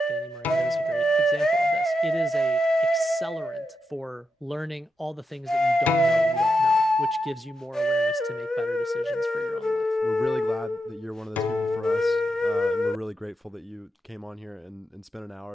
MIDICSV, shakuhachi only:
0, 0, Header, 1, 2, 480
1, 0, Start_track
1, 0, Tempo, 931677
1, 235, Time_signature, 2, 2, 24, 8
1, 715, Tempo, 900901
1, 3115, Tempo, 927357
1, 4555, Tempo, 899550
1, 6838, End_track
2, 0, Start_track
2, 0, Title_t, "Shakuhachi"
2, 0, Program_c, 0, 77
2, 0, Note_on_c, 0, 74, 92
2, 101, Note_off_c, 0, 74, 0
2, 249, Note_on_c, 0, 76, 84
2, 443, Note_off_c, 0, 76, 0
2, 443, Note_on_c, 0, 76, 54
2, 475, Note_on_c, 0, 74, 88
2, 483, Note_off_c, 0, 76, 0
2, 713, Note_off_c, 0, 74, 0
2, 716, Note_on_c, 0, 77, 93
2, 965, Note_on_c, 0, 76, 85
2, 973, Note_off_c, 0, 77, 0
2, 1199, Note_off_c, 0, 76, 0
2, 1208, Note_on_c, 0, 76, 93
2, 1899, Note_off_c, 0, 76, 0
2, 2893, Note_on_c, 0, 77, 81
2, 3114, Note_on_c, 0, 76, 91
2, 3122, Note_off_c, 0, 77, 0
2, 3350, Note_off_c, 0, 76, 0
2, 3358, Note_on_c, 0, 81, 87
2, 3813, Note_off_c, 0, 81, 0
2, 4075, Note_on_c, 0, 74, 81
2, 4312, Note_on_c, 0, 70, 67
2, 4320, Note_off_c, 0, 74, 0
2, 4752, Note_off_c, 0, 70, 0
2, 4755, Note_on_c, 0, 74, 43
2, 4803, Note_on_c, 0, 70, 68
2, 4811, Note_off_c, 0, 74, 0
2, 5041, Note_off_c, 0, 70, 0
2, 5055, Note_on_c, 0, 69, 63
2, 5742, Note_off_c, 0, 69, 0
2, 6000, Note_on_c, 0, 69, 59
2, 6219, Note_off_c, 0, 69, 0
2, 6239, Note_on_c, 0, 70, 73
2, 6838, Note_off_c, 0, 70, 0
2, 6838, End_track
0, 0, End_of_file